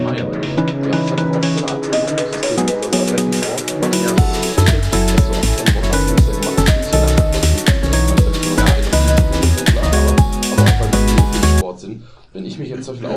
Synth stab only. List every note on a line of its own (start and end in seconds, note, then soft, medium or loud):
0.57 0.69 E3 medium
0.57 0.70 C#4 medium
0.57 0.70 D#4 medium
0.57 0.70 B4 loud
0.92 1.15 E3 medium
0.92 1.15 C#4 medium
0.92 1.15 D#4 medium
0.92 1.16 B4 loud
1.17 1.40 E3 loud
1.17 1.40 C#4 medium
1.17 1.40 D#4 medium
1.17 1.40 B4 loud
1.42 1.59 E3 medium
1.42 1.59 C#4 medium
1.42 1.59 D#4 medium
1.42 1.59 C#5 medium
2.57 2.69 F#3 medium
2.57 2.70 B3 medium
2.57 2.70 G#4 loud
2.92 3.15 F#3 medium
2.92 3.15 B3 medium
2.92 3.15 G#4 loud
3.17 3.40 F#3 medium
3.17 3.40 B3 medium
3.17 3.40 G#4 loud
3.82 3.91 F#3 medium
3.82 3.91 B3 medium
3.82 3.91 C#5 medium
3.92 4.16 F#3 medium
3.92 4.16 E4 medium
3.92 4.43 B4 loud
4.17 4.51 F#3 loud
4.17 4.52 E4 loud
4.17 4.52 A4 loud
4.57 4.69 F#3 medium
4.57 4.70 E4 medium
4.57 4.70 A4 loud
4.92 5.15 F#3 loud
4.92 5.15 E4 medium
4.92 5.15 A4 loud
5.17 5.40 F#3 loud
5.17 5.40 E4 medium
5.17 5.41 A4 loud
5.82 5.91 F#3 medium
5.82 5.91 E4 medium
5.82 5.91 C#5 medium
5.92 6.54 D#3 loud
5.92 6.54 C#4 medium
5.92 6.54 B4 loud
6.57 6.69 D#3 loud
6.57 6.70 C#4 medium
6.57 6.70 A4 loud
6.93 7.15 D#3 loud
6.93 7.15 C#4 medium
6.93 7.16 A4 loud
7.17 7.40 D#3 loud
7.17 7.41 A4 loud
7.82 7.91 D#3 medium
7.82 7.91 C#4 medium
7.82 7.91 C#5 medium
7.92 8.54 E3 medium
7.92 8.54 D#4 medium
7.92 8.54 C#5 loud
8.57 8.69 E3 loud
8.57 8.70 D#4 medium
8.57 8.70 B4 loud
8.92 9.15 E3 loud
8.92 9.15 D#4 medium
8.92 9.15 B4 loud
9.17 9.40 E3 loud
9.17 9.40 D#4 medium
9.17 9.40 B4 loud
9.82 9.91 E3 medium
9.82 9.91 D#4 medium
9.82 9.91 D#5 medium
9.92 10.54 G#3 medium
9.92 10.54 F#4 medium
9.92 10.54 C#5 loud
10.57 10.70 G#3 medium
10.57 10.70 F#4 medium
10.57 10.70 B4 loud
10.92 11.15 G#3 loud
10.92 11.15 F#4 medium
10.92 11.16 B4 loud
11.17 11.40 G#3 loud
11.17 11.40 F#4 medium
11.17 11.41 B4 loud
11.42 11.61 G#3 loud
11.42 11.61 F#4 medium
11.42 11.61 C#5 loud